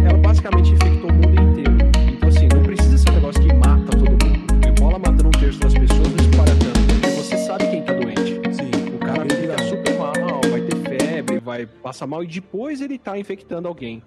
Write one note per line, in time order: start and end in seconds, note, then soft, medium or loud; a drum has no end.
0.00 0.38 D#2 loud
0.00 0.41 F#3 medium
0.00 0.41 A#3 medium
0.00 0.41 D#4 medium
0.00 0.41 A#4 loud
0.10 0.20 D#4 medium
0.24 0.34 D#4 medium
0.38 muted clean electric guitar stroke soft
0.52 0.95 D#2 medium
0.52 0.68 F#3 medium
0.52 0.68 A#3 medium
0.52 0.68 D#4 medium
0.52 0.62 F4 medium
0.52 0.68 A#4 loud
0.81 0.96 F#3 medium
0.81 0.96 A#3 medium
0.81 0.96 D#4 medium
0.81 0.90 F#4 medium
0.81 0.97 A#4 loud
0.81 finger snap loud
1.09 1.51 D#2 loud
1.09 1.25 F#3 medium
1.09 1.25 A#3 medium
1.09 1.25 D#4 medium
1.09 1.25 A#4 loud
1.09 muted clean electric guitar stroke soft
1.23 1.33 D#4 medium
1.37 1.53 F#3 loud
1.37 1.53 A#3 loud
1.37 1.53 D#4 loud
1.37 1.53 A#4 loud
1.37 muted clean electric guitar stroke soft
1.65 2.08 A#1 medium
1.65 1.81 F#3 medium
1.65 1.81 A#3 medium
1.65 1.75 A#3 medium
1.65 1.81 D#4 medium
1.65 1.81 F4 loud
1.80 1.89 C#4 medium
1.94 2.09 F#3 medium
1.94 2.10 A#3 medium
1.94 2.04 D#4 medium
1.94 2.10 D#4 medium
1.94 2.10 A#4 medium
1.94 finger snap loud
2.08 muted clean electric guitar stroke soft
2.22 2.65 D#2 loud
2.22 2.38 F#3 medium
2.22 2.38 A#3 medium
2.22 2.38 D#4 medium
2.22 2.38 A#4 loud
2.36 2.46 D#4 medium
2.50 2.66 F3 loud
2.50 2.66 G#3 loud
2.50 2.60 C#4 medium
2.50 2.66 C#4 loud
2.50 2.66 G#4 loud
2.50 closed hi-hat medium
2.65 muted clean electric guitar stroke soft
2.79 3.21 C#2 medium
2.79 2.94 F3 medium
2.79 2.95 G#3 medium
2.79 2.95 C#4 medium
2.79 2.88 D#4 medium
2.79 2.95 G#4 loud
2.79 closed hi-hat medium
3.07 3.23 F3 medium
3.07 3.23 G#3 medium
3.07 3.23 C#4 medium
3.07 3.17 F4 medium
3.07 3.23 G#4 loud
3.07 finger snap loud
3.07 closed hi-hat medium
3.35 3.78 C#2 loud
3.35 3.51 F3 medium
3.35 3.51 G#3 medium
3.35 3.51 C#4 medium
3.35 3.51 A#4 loud
3.35 muted clean electric guitar stroke soft
3.35 closed hi-hat medium
3.50 3.59 C#4 medium
3.64 3.79 F3 loud
3.64 3.79 G#3 loud
3.64 3.80 C#4 loud
3.64 3.80 G#4 loud
3.64 muted clean electric guitar stroke soft
3.64 closed hi-hat medium
3.92 4.34 G#1 medium
3.92 4.08 F3 medium
3.92 4.08 G#3 medium
3.92 4.02 A#3 medium
3.92 4.08 C#4 medium
3.92 4.08 G#4 loud
3.92 closed hi-hat medium
4.06 4.16 C#4 medium
4.20 4.36 F3 medium
4.20 4.36 G#3 medium
4.20 4.36 C#4 medium
4.20 4.30 D#4 medium
4.20 4.36 D#4 medium
4.20 finger snap loud
4.20 closed hi-hat medium
4.35 muted clean electric guitar stroke soft
4.48 4.91 G#1 loud
4.48 4.94 D#3 medium
4.48 4.94 G#3 medium
4.48 4.94 C4 medium
4.48 4.94 G#4 loud
4.48 closed hi-hat medium
4.63 4.72 D#4 medium
4.63 closed hi-hat medium
4.77 4.87 G#3 medium
4.77 closed hi-hat medium
4.91 muted clean electric guitar stroke soft
5.05 5.48 G#1 medium
5.05 5.21 D#3 medium
5.05 5.21 G#3 medium
5.05 5.15 C4 medium
5.05 5.21 C4 medium
5.05 5.21 D#4 loud
5.05 closed hi-hat medium
5.19 closed hi-hat soft
5.33 5.49 D#3 medium
5.33 5.49 G#3 medium
5.33 5.49 C4 medium
5.33 5.43 D#4 medium
5.33 5.49 D#4 loud
5.33 finger snap loud
5.33 closed hi-hat medium
5.62 6.04 G#1 loud
5.62 5.77 D#3 medium
5.62 5.78 G#3 medium
5.62 5.78 C4 medium
5.62 5.78 G#4 loud
5.62 muted clean electric guitar stroke soft
5.62 closed hi-hat medium
5.76 5.86 C4 medium
5.90 6.06 D#3 loud
5.90 6.06 G#3 loud
5.90 6.06 C4 loud
5.90 6.06 G#4 loud
5.90 muted clean electric guitar stroke soft
5.90 snare medium
5.90 closed hi-hat medium
6.04 snare medium
6.18 6.61 D#2 medium
6.18 6.34 D#3 medium
6.18 6.34 G#3 medium
6.18 6.28 A#3 medium
6.18 6.34 C4 medium
6.18 6.34 G#4 loud
6.18 snare medium
6.18 closed hi-hat medium
6.33 6.42 G#3 medium
6.33 snare medium
6.47 6.62 D#3 medium
6.47 6.62 G#3 medium
6.47 6.56 G#3 medium
6.47 6.63 C4 medium
6.47 6.63 G#4 loud
6.47 snare medium
6.47 closed hi-hat medium
6.61 muted clean electric guitar stroke soft
6.61 snare medium
6.75 6.96 G#1 loud
6.75 6.91 D#3 medium
6.75 6.91 G#3 medium
6.75 6.91 C4 medium
6.75 6.91 G#4 loud
6.75 snare loud
6.75 closed hi-hat medium
6.89 6.99 A#3 medium
6.89 snare medium
6.89 closed hi-hat soft
7.03 7.19 F#3 medium
7.03 7.19 A#3 medium
7.03 7.19 C#4 medium
7.03 7.13 F#4 medium
7.03 7.19 A#4 loud
7.03 7.33 C#5 loud
7.03 snare medium
7.03 crash medium
7.18 muted clean electric guitar stroke soft
7.31 7.47 F#3 medium
7.31 7.47 A#3 medium
7.31 7.41 C#4 medium
7.31 7.47 C#4 medium
7.31 7.48 A#4 medium
7.31 7.59 D#5 medium
7.60 7.76 F#3 medium
7.60 7.76 A#3 medium
7.60 7.76 C#4 medium
7.60 7.70 D#4 medium
7.60 7.76 A#4 medium
7.60 7.89 D#5 loud
7.60 snare medium
7.88 8.04 F#3 medium
7.88 8.04 A#3 medium
7.88 8.04 C#4 medium
7.88 8.04 F#4 medium
7.88 8.17 C#5 medium
7.88 muted clean electric guitar stroke soft
8.02 8.12 C#4 medium
8.16 8.32 F#3 loud
8.16 8.32 A#3 medium
8.16 8.32 C#4 medium
8.16 8.98 A#4 medium
8.16 8.32 A#4 loud
8.16 muted clean electric guitar stroke soft
8.16 snare medium
8.45 8.60 F#3 medium
8.45 8.61 A#3 medium
8.45 8.54 A#3 medium
8.45 8.61 C#4 medium
8.45 8.61 A#4 medium
8.59 8.69 C#4 medium
8.73 8.89 F#3 medium
8.73 8.89 A#3 medium
8.73 8.89 C#4 medium
8.73 8.83 D#4 medium
8.73 8.89 A#4 medium
8.73 snare medium
8.87 muted clean electric guitar stroke soft
9.01 9.47 F3 medium
9.01 9.47 A#3 medium
9.01 9.47 C#4 medium
9.01 9.47 A#4 loud
9.16 9.25 D#4 medium
9.30 9.39 A#3 medium
9.30 9.59 C5 loud
9.30 snare medium
9.30 closed hi-hat medium
9.44 muted clean electric guitar stroke soft
9.58 9.74 F3 medium
9.58 9.74 A#3 medium
9.58 9.68 C#4 medium
9.58 9.74 C#4 medium
9.58 9.74 A#4 medium
9.58 9.85 C#5 loud
9.58 closed hi-hat medium
9.86 10.02 F3 medium
9.86 10.02 A#3 medium
9.86 10.02 C#4 medium
9.86 9.96 D#4 medium
9.86 10.02 A#4 medium
9.86 10.16 C#5 medium
9.86 snare medium
9.86 closed hi-hat medium
10.14 10.30 F3 medium
10.14 10.30 A#3 medium
10.14 10.30 C#4 medium
10.14 10.30 A#4 medium
10.14 10.44 C5 medium
10.14 muted clean electric guitar stroke soft
10.14 closed hi-hat medium
10.29 10.39 C#4 medium
10.43 10.59 F3 loud
10.43 10.59 A#3 medium
10.43 10.59 C#4 medium
10.43 11.24 A#4 medium
10.43 10.59 A#4 loud
10.43 muted clean electric guitar stroke soft
10.43 snare medium
10.43 closed hi-hat medium
10.71 10.87 F3 medium
10.71 10.87 A#3 medium
10.71 10.81 A#3 medium
10.71 10.87 C#4 medium
10.71 10.87 D#4 medium
10.71 closed hi-hat medium
10.86 10.95 C#4 medium
10.99 11.15 F3 medium
10.99 11.15 A#3 medium
10.99 11.15 C#4 medium
10.99 11.09 D#4 medium
10.99 11.15 A#4 medium
10.99 snare medium
10.99 closed hi-hat medium
11.14 muted clean electric guitar stroke soft
11.28 11.39 G#3 loud
11.28 11.39 C4 medium
11.28 11.39 D#4 medium
11.28 11.39 C5 loud
11.28 closed hi-hat medium